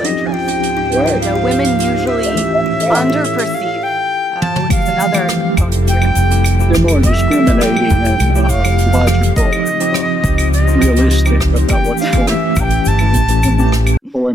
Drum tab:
HH |x--xx-xxx-xxx--x|x--xx-xx--------|x--xx-xxx-xxx--x|x--xx-xxx-xxx--x|
SH |----------------|----------------|xxxxx-xxxxxxxxxx|xxxxx-xxxxxxxxxx|
CL |----------------|----------------|x--x--x--x--x--x|--x--x--x--x--x-|
SD |----------------|----------------|----r---------r-|----r---------r-|
T1 |----------------|--------------o-|----------------|----------------|
T2 |----------------|---------------o|----------------|----------------|
BD |----------------|----------------|o-----o-------o-|o--o--o---o-----|

HH |x--xx-xxx-xxx--x|x--xx-xxx-xxx--x|
SH |xxxxx-xxxxxxxxxx|xxxxx-xxxxxxxxxx|
CL |-x--x--x--x--x--|x--x--x--x--x--x|
SD |----r---------r-|----r---------r-|
T1 |----------------|----------------|
T2 |----------------|----------------|
BD |o-----o-------o-|o--o--o---o-----|